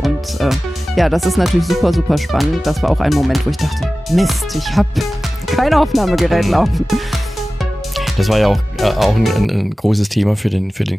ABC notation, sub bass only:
X:1
M:4/4
L:1/16
Q:1/4=127
K:Dlyd
V:1 name="Sub bass" clef=bass
z D,, D,, D,, z D,, D,, D,, z D,, D,, D,, z D,, D,,, D,, | z D,, D,, D,, z D,, A,,, D,, z D,, D,, D,, z D,, D,, D,, | z E,,, E,,, E,,, z E,,, E,,, E,,, z E,,, E,,, E,,, z E,,, E,, E,,, | z E,,, E,,, E,,, z E,,, E,,, E,,, z E,,, E,,, E,,, z E,,, E,,, E,,, |
z F,,, F,,, F,,, z F,,, F,,, F,,, z F,,, F,,, F,,, z F,,, F,, F,,, |]